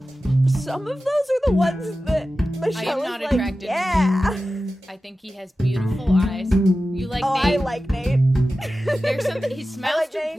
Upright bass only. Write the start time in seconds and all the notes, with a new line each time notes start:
Already playing: D3
0.25 C3
0.55 D3
1.47 F#3
1.63 E3
2.09 D3
2.39 E3
3.31 B3
3.47 G3
3.94 F#3
4.23 G3
5.60 B2
5.76 A2
5.91 D3
6.07 F#3
6.22 A3
6.51 G3
6.68 F3
6.98 A2
7.13 D3
7.44 F3
7.60 E3
7.89 D3
8.06 C3
8.35 B2
8.51 A2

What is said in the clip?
some of those are the ones that Michelle not is like, attracted to yeah. I think he has beautiful eyes. You like oh, Nayte? I like Nayte. There's something. He smells like too Nayte.